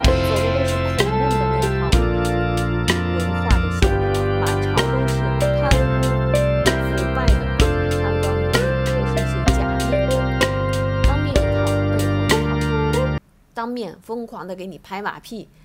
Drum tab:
CC |x-----|------|------|------|
HH |-xxxxx|xxxxxx|xxxxxx|xxxxxx|
SD |---r--|---r--|---r--|---r--|
BD |o-----|o----o|o-----|o----o|

CC |------|------|------|
HH |xxxxxx|xxxxxx|xxxxxx|
SD |---rr-|---r--|---r--|
BD |o-----|o----o|o-----|